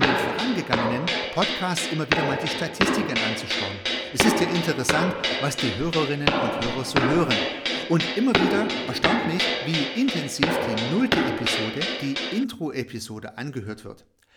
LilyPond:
\new DrumStaff \with { instrumentName = "Drums" } \drummode { \time 6/8 \tempo 4. = 58 <hh bd>8 hh8 <hh bd>8 hh8 hh8 hh8 | <hh bd>8 hh8 <hh bd>8 hh8 hh8 hh8 | <hh bd>8 hh8 <hh bd>8 hh8 hh8 hh8 | <hh bd>8 hh8 <hh bd>8 hh8 hh8 hh8 |
<hh bd>8 hh8 <hh bd>8 hh8 hh8 hh8 | <hh bd>8 hh8 <hh bd>8 hh8 hh8 hh8 | }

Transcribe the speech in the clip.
den vorangegangenen Podcasts immer wieder mal die Statistiken anzuschauen. Es ist ja interessant, was die Hörerinnen und Hörer so hören. Und immer wieder erstaunt mich, wie intensiv die nullte Episode, die Intro-Episode angehört wird.